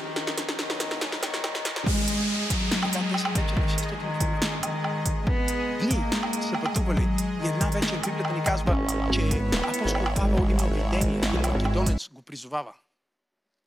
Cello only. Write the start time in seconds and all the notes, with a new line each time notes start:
Already playing: D#3
0.59 D#3
1.23 D#3
1.86 G#3
2.50 F#3
3.35 D#3
3.99 D#3
4.63 D#3
5.27 B3
5.91 A#3
6.76 F#3
7.40 D#3
8.03 D#3
8.67 C#4
9.31 B3
10.16 G#3
10.80 G#3
11.44 G#3